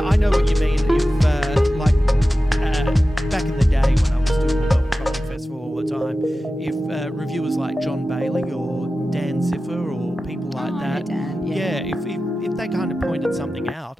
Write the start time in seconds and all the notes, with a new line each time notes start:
Already playing: A#2 D#3 D#4 G#4 A#4
0.11 F1, kick, shaker
0.32 G#4, cabasa, low woodblock
0.47 shaker
0.55 shaker
0.78 cabasa, shaker
0.89 F4
0.99 shaker
1.21 kick, cabasa, shaker
1.43 finger snap, shaker
1.56 G#4, kick, low woodblock, shaker
1.65 cabasa
1.86 F1, kick, shaker
2.08 cabasa, low woodblock
2.22 kick, shaker
2.30 shaker
2.52 finger snap, cabasa, shaker
2.74 shaker
2.87 low woodblock
2.96 kick, cabasa, shaker
3.17 finger snap, shaker
3.31 shaker
3.39 cabasa
3.61 F1, kick, shaker
3.83 cabasa, low woodblock
3.97 kick, shaker
4.04 shaker
4.26 A#4, cabasa, shaker
4.49 shaker
4.71 kick, cabasa, low woodblock, shaker
4.92 finger snap, shaker
5.06 low woodblock, shaker
5.14 cabasa
5.37 C3
5.48 F3
5.55 G5
5.67 D#4
5.72 G4
5.77 G#4
5.94 G#3
6.01 C5, finger snap
6.23 A#4
6.45 D#5
6.68 finger snap
7.48 C4
7.77 D#5
8.21 C5
8.35 G4 C5
8.43 finger snap
9.07 F4
9.53 finger snap
10.19 finger snap
11.93 finger snap
12.37 F2
12.46 A#2
12.51 D#3
12.78 C4
13.02 C5, finger snap
13.25 A#4
13.68 finger snap